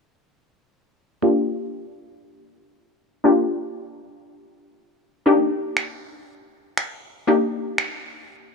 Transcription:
1.22 A#3 D4 F4 G4
3.24 A#3 D4 F4 G4
5.26 A#3 D4 D#4 G4
5.77 finger snap
6.77 finger snap
7.27 A#3 D4 D#4 G4
7.78 finger snap

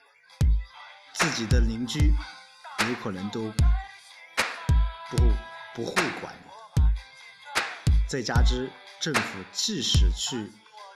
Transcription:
0.41 kick
1.20 clap
1.51 kick
2.00 kick
2.79 clap
3.59 kick
4.38 clap
4.69 kick
5.18 kick
5.97 clap
6.77 kick
7.56 clap
7.87 kick
8.36 kick
9.15 clap
9.95 kick

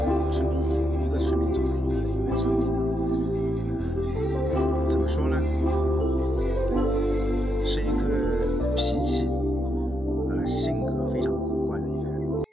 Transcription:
Already playing: G5
0.04 D2 C4 E4 F4
0.10 G4
1.15 C4 E4 F4
1.20 F#4
1.27 G4
1.56 C2
1.93 G#1
2.26 B3 C4 E4
2.31 A1 G4
3.79 E1
3.96 G4
4.15 C#2 A4
4.35 C5
4.50 D2 C4 E4 F4
4.56 G4
5.60 C4 E4 F4
5.66 G4
6.00 C2 A4
6.38 F#1 B4
6.56 C5
6.71 G1 B3 D4 F4
6.77 A4
7.82 A3 D4 F4
7.87 B3 A4
8.22 E1 A4
8.41 B4
8.60 B1 D5
8.78 F5
8.94 C2 B3 D4 E4
8.99 F#4
9.06 G4
10.05 B3 D4 E4
10.10 G4
10.17 A4
10.45 B1 G5
10.63 E5
10.81 C#2 C5
11.00 B4
11.15 D2 C4 E4
11.19 F4 G4
12.27 C4 E4 F4
12.33 A4

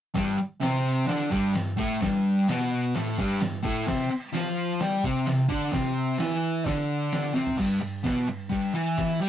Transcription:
0.14 G2 G3, kick, snare, open hi-hat
0.39 muted distorted electric guitar stroke
0.61 C3 C4, snare, open hi-hat
1.07 D3 D4, snare, open hi-hat
1.30 G2 G3, kick
1.55 G2, snare, open hi-hat
1.77 A2 A3, kick
2.01 G2 G3, kick, snare, open hi-hat
2.48 B2 B3, snare, open hi-hat
2.95 A2 A3, snare, open hi-hat
3.18 G2 G3, kick
3.41 G2, snare, open hi-hat
3.63 A2 A3, kick
3.87 C3 C4, kick, snare, crash
4.11 muted distorted electric guitar stroke
4.33 F3 F4, snare, open hi-hat
4.80 G3 G4, snare, open hi-hat
5.04 C3 C4, kick
5.27 C3, snare, open hi-hat
5.48 D3 D4, kick
5.72 C3 C4, kick, snare, open hi-hat
6.18 E3 E4, snare, open hi-hat
6.66 D3 D4, kick, snare, open hi-hat
7.12 snare, open hi-hat
7.34 C3 C4, snare
7.47 floor tom
7.57 G2 G3, kick, crash
7.81 G2
8.04 B2 B3, kick, snare, crash
8.27 G2
8.49 G2 G3, kick, crash
8.73 E3 E4
8.97 kick, snare, crash
9.20 G3 G4

